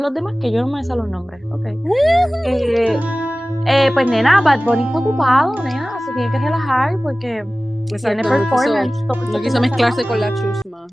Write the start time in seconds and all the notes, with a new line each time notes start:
0.19 A2
0.78 E2
1.38 A2
1.98 E2
2.86 A2 E4
2.94 D4
3.01 E4
3.47 A2
3.77 F4
4.07 A2 E4
4.15 D4
4.23 E4
4.38 D4
4.60 A#3
4.66 A2 C4
5.56 A2 E4
6.15 A2
6.74 A2
7.33 A2
8.22 A2 E4
8.82 A2
9.12 F4
9.41 A2 E4
9.73 F4
10.02 A2 G4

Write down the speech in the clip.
los demás que yo no me sé los nombres, ok. Eh, eh, pues nena, Bad Bunny está ocupado, nena, se tiene que relajar porque tiene Exacto, no quiso, performance. este no quiso de mezclarse con la chusma,